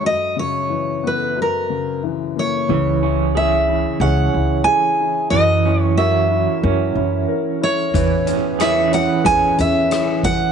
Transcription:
0.03 F#2 D#5
0.36 C#3 C#5
0.70 E3
1.03 B3 B4
1.36 F#2
1.42 A#4
1.70 C#3
2.03 E3
2.36 A#3 C#5
2.69 C#2 C#3 E3
3.02 C#4 E4
3.35 G#4 E5
3.68 E4
4.00 C#2 C#4 G#4 F#5
4.34 C#2 E4
4.64 G#4 G#5
5.01 E4
5.30 F#2 E3 F#3 D#5
5.66 C#4 E4
5.82 C#5
5.97 F#4 A#4 E5
6.31 E4
6.62 F#2 C#4 A#4
6.95 F#2 E4
7.28 A#4
7.61 E4 C#5
7.94 E2 E3 C#4 B4, kick, closed hi-hat
8.27 C#4, closed hi-hat
8.59 E4 G#4 E5, cross-stick, closed hi-hat
8.92 C#4 F#5, closed hi-hat
9.24 E2 C#4 G#4 G#5, kick, closed hi-hat
9.58 E2 C#4 E5, closed hi-hat
9.90 E4, cross-stick, closed hi-hat
10.23 C#4 F#5, kick, closed hi-hat

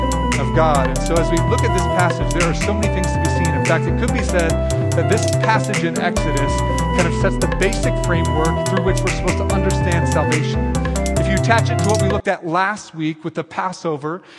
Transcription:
Already playing: B1 B2 E3 B3 G4 B5
0.02 C4 C5
0.12 E3, closed hi-hat
0.23 B3 B4
0.33 B2 A3 A4, clap
0.54 E1 B2 B3 B4
0.74 B1 E3 C4 C5 A5, closed hi-hat
0.85 E1, cross-stick
0.96 G3 D4 D5 G5, closed hi-hat
1.06 G1, closed hi-hat
1.16 E1 B2 E4 E5 B5, closed hi-hat
1.37 B1 B2, closed hi-hat
1.48 E2
1.58 B2, closed hi-hat
1.68 G1 F4 F5
1.78 E2 E3, closed hi-hat
1.90 E4 E5
1.99 B2, closed hi-hat
2.10 cross-stick
2.21 E1 B2 D4 D5
2.31 closed hi-hat
2.41 E1 E3 G5, clap
2.52 E1
2.61 E2 G3 E4 E5 B5, clap, closed hi-hat
2.83 C2 C3 C4 D4 D5 A5, closed hi-hat
3.04 C3, closed hi-hat
3.14 E2
3.25 C3, closed hi-hat
3.35 C4 C5
3.45 E3, closed hi-hat
3.56 C3 B3 B4
3.66 C3 A3 A4, clap
3.87 C2 C3 B3 B4
4.08 C2 E3 C4 C5 G5, closed hi-hat
4.19 C2, cross-stick
4.29 G3 D4 D5 F5, closed hi-hat
4.39 closed hi-hat
4.50 C2 C3 E4 E5, closed hi-hat
4.70 C3, closed hi-hat
4.81 G2
4.92 C3, closed hi-hat
5.02 F4 F5
5.12 E3, closed hi-hat
5.17 closed hi-hat
5.23 E4 E5, closed hi-hat
5.28 closed hi-hat
5.33 C3, closed hi-hat
5.43 cross-stick
5.54 C3 C4 C5
5.64 closed hi-hat
5.75 E3 B3 B4, clap
5.96 G3 A3 A4, closed hi-hat
6.17 E1 B2 E3 B3 D4 G4 D5 B5, closed hi-hat
6.37 B2, closed hi-hat
6.48 B1
6.58 B2, closed hi-hat
6.69 C4 C5
6.78 E3, closed hi-hat
6.90 B3 B4
7.00 B2 A3 A4, clap
7.21 E1 B2 B3 B4
7.41 B1 E3 C4 C5 A5, closed hi-hat
7.52 E1, cross-stick
7.62 G3 D4 D5 G5, closed hi-hat
7.73 G1, closed hi-hat
7.83 E1 B2 E4 E5 B5, closed hi-hat
8.04 B1 B2, closed hi-hat
8.14 E2
8.25 B2, closed hi-hat
8.35 G1 F4 F5
8.45 E2 E3, closed hi-hat
8.56 E4 E5
8.66 B2, closed hi-hat
8.77 cross-stick
8.87 E1 B2 D4 D5
8.97 closed hi-hat
9.08 E1 E3 G5, clap
9.19 E1
9.28 E2 G3 E4 E5 B5, clap, closed hi-hat
9.49 C2 C3 C4 D4 D5 A5, closed hi-hat
9.70 C3, closed hi-hat
9.81 E2
9.92 C3, closed hi-hat
10.02 C4 C5
10.12 E3, closed hi-hat
10.23 C3 B3 B4
10.33 C3 A3 A4, clap
10.54 C2 C3 B3 B4
10.75 C2 E3 C4 C5 G5, closed hi-hat
10.85 C2, cross-stick
10.95 G3 D4 D5 F5, closed hi-hat
11.06 closed hi-hat
11.16 C2 C3 E4 E5, closed hi-hat
11.37 C3, closed hi-hat
11.48 G2
11.58 C3, closed hi-hat
11.69 F4 F5
11.79 E3, closed hi-hat
11.84 closed hi-hat
11.89 E4 E5, closed hi-hat
11.95 closed hi-hat
11.99 E2 C3, closed hi-hat
12.10 cross-stick

